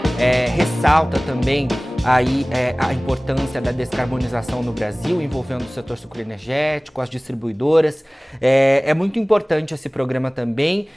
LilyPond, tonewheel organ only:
<<
  \new Staff \with { instrumentName = "Tonewheel organ" } { \time 4/4 \key bes \major \tempo 4 = 108 <bes d'>1 | <a c'>1 | <bes d'>1 | <c' ees'>1 | }
  \new Staff \with { instrumentName = "Tonewheel organ" } { \clef bass \time 4/4 \key bes \major f1~ | f1~ | f1 | g1 | }
>>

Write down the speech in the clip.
é, ressalta também aí é, a importância da descarbonização no Brasil, envolvendo o setor sucroenergético, as distribuidoras. É, é, muito importante esse programa também.